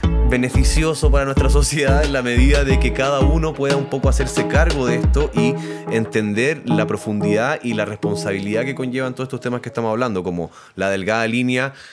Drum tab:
SD |-----------ro--o|------o---oro---|----------------|----------------|
BD |o--o----o--o----|o--o----o--o--o-|----------------|----------------|